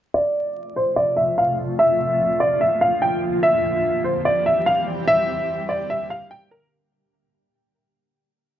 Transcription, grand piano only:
0.14 D5
0.76 C5
0.96 D5
1.17 E5
1.38 F5
1.79 E5
2.40 D5
2.61 E5
2.81 F5
3.02 G5
3.43 E5
4.04 C5
4.25 D5
4.46 E5
4.66 F5
5.08 E5
5.69 D5
5.90 E5
6.10 F5
6.31 G5
6.51 A#4

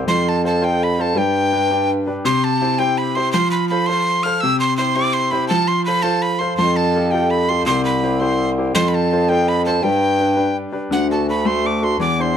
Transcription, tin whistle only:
0.08 C6
0.29 A5
0.46 A5
0.64 G5
0.83 B5
1.01 A5
1.18 G5
2.25 C6
2.44 A5
2.79 G5
2.98 B5
3.15 C6
3.32 C6
3.51 B5
3.69 B5
3.86 C6
4.23 F6
4.41 E6
4.60 C6
4.77 C6
4.96 D6
5.13 C6
5.31 B5
5.48 A5
5.68 C6
5.85 B5
6.02 A5
6.22 B5
6.39 C6
6.57 C6
6.76 A5
7.11 G5
7.30 B5
7.49 C6
7.66 C6
7.85 B5
8.20 C6
8.75 C6
8.88 B5
8.94 A5
9.29 G5
9.48 B5
9.65 A5
9.83 G5
10.92 F#5
11.11 A5
11.29 B5
11.47 C6
11.66 D6
11.84 C6
12.01 D6
12.21 C6

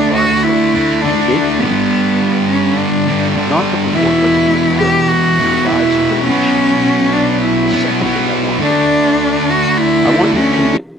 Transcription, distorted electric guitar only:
Already playing: D3 A3 D4
0.75 D3 A3 D4
1.04 D3 A3 D4
1.61 G2 D3
1.65 G3
3.07 D3 G3
3.11 G2
3.35 G2 D3 G3
3.93 E2 B2
3.97 E3
5.39 E2 B2 E3
5.70 E2 B2 E3
6.27 B2 F#3 B3
7.73 F#3 B3
7.77 B2
8.02 B2 F#3 B3
8.59 D3 A3 D4
10.04 D3 A3 D4
10.33 D3 A3 D4

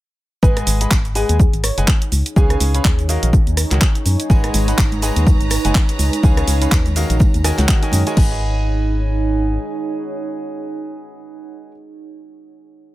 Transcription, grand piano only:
0.43 G#3 G#4 B4 D#5 F#5 G#5
0.81 G#3 G#4 B4 D#5 F#5 B5
1.15 G#3 G#4 B4 D#5 F#5 G#5
1.78 G#3 G#4 B4 D#5 F#5 G#5
2.36 C#4 G#4 B4 C#5 F5 G#5
2.74 C#4 G#4 B4 C#5 F5 B5
3.09 D#3 F#4 A#4 C#5 D#5 F5
3.71 D#3 F#4 A#4 C#5 D#5 F#5
4.30 G#3 G#4 B4 D#5 F#5 G#5
4.68 G#3 G#4 B4 D#5 F#5 B5
5.02 G#3 G#4 B4 D#5 F#5 G#5
5.65 G#3 G#4 B4 D#5 F#5 G#5
6.23 C#4 G#4 B4 C#5 F5 G#5
6.62 C#4 G#4 B4 C#5 F5 B5
6.96 D#3 F#4 A#4 C#5 D#5 F5
7.44 D#3 F#4 A#4 C#5 D#5 G#5
7.58 D#3 F#4 A#4 C#5 D#5 F#5
7.69 D#3 F#4 F#5
7.83 D#3 F#4 A#4 C#5 D#5 G#5
8.07 G#3 F#4 A#4 C#5 D#5 G#5
8.17 G#4 B4 D#5 F#5

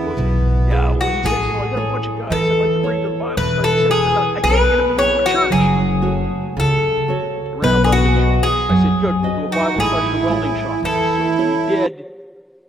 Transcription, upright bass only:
0.17 B1
1.24 A1
2.30 E2
3.37 E1
4.44 B1
5.50 F#1
6.57 C#2
7.62 B1
8.69 F#2
9.76 A1
10.83 E2

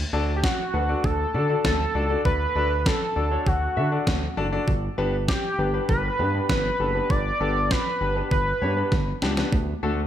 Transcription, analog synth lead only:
0.36 G4
0.43 F#4
1.04 A4
1.65 A4
2.25 B4
2.86 A4
3.47 F#4
5.28 G4
5.89 B4
6.50 B4
7.10 D5
7.71 B4
8.32 B4

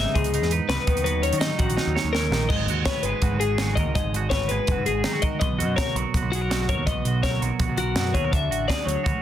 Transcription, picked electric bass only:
0.16 C#2
0.42 E2
0.69 C#2
0.88 D#2
1.33 D#3
1.60 A#1
1.87 D#2
2.04 D#2
2.31 A#1
2.50 G#1
2.66 D#2
3.03 G#1
3.22 G#1
3.31 G#1
3.77 D#2
3.86 C#2
3.95 G#1
4.14 G#1
4.51 G#1
4.68 F#1
4.78 G#2
4.87 G#1
5.42 B1
5.59 F#2
5.95 B1
6.14 B1
6.22 B1
6.69 F#2
6.77 D#2
6.87 B1
7.05 B1
7.42 B1
7.60 A#1
7.69 B2
7.77 B1
7.95 F#2
8.14 D#2
8.33 D2
8.50 A1
8.87 D2
9.06 D2
9.14 D2

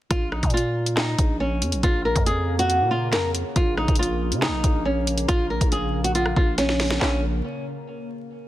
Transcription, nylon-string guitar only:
0.11 F4
0.32 D#4
0.54 F4
0.97 D#4
1.40 C#4
1.84 F4
2.05 A#4
2.26 G#4
2.59 F#4
2.91 F4
3.12 A#4
3.56 F4
3.78 D#4
3.99 F4
4.42 D#4
4.85 C#4
5.28 F4
5.50 A#4
5.72 G#4
6.04 F#4
6.15 F4
6.37 F4
6.58 C#4
7.01 C#4

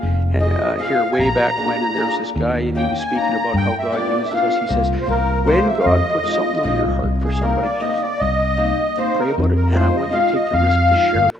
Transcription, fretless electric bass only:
0.03 F1
1.19 A#1
2.36 D#2
3.54 G2
4.70 C2
5.08 C2
5.86 F2
6.65 A#1
6.85 C2
7.03 C2
8.21 C2
9.38 F2
10.53 F2
11.14 G1

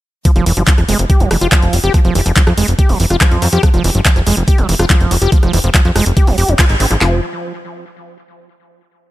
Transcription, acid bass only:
0.25 F3
0.36 F3
0.46 E3
0.57 F3
0.67 F3
0.78 F3
0.89 G#3
1.10 G4
1.20 F3
1.31 E3
1.41 F4
1.52 F3
1.73 G3
1.84 G4
1.94 F3
2.05 F3
2.15 E3
2.26 F3
2.36 F3
2.47 F3
2.58 G#3
2.79 G4
2.89 F3
3.00 E3
3.10 F4
3.21 F3
3.42 G3
3.53 G4
3.63 F3
3.74 F3
3.84 E3
3.95 F3
4.05 F3
4.16 F3
4.27 G#3
4.48 G4
4.58 F3
4.69 E3
4.79 F4
4.90 F3
5.11 G3
5.22 G4
5.32 F3
5.43 F3
5.53 E3
5.64 F3
5.74 F3
5.85 F3
5.96 G#3
6.17 G4
6.27 F3
6.38 G4
6.48 C4
6.59 F4
6.80 C4
6.91 F3
7.01 F3

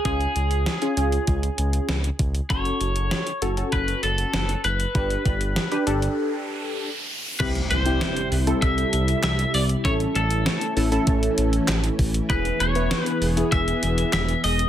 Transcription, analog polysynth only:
0.05 C#4 F4 G#4
0.82 C#4 F4 G#4
0.97 C#4 F4 G#4
2.50 C#4 F#4 A4
3.42 C#4 F#4 A4
3.57 C#4 F#4 A4
4.95 D4 G4 B4
5.71 D4 G4 B4
5.87 D4 G4 A4
7.40 C4 E4 G4
7.86 C4 E4 G4
8.47 C4 E4 A4
9.85 C#4 E4 A4
10.77 C#4 E4 A4
10.92 C#4 E4 A4
12.30 B3 E4 G#4
12.76 B3 E4 B4
13.37 B3 E4 G#4

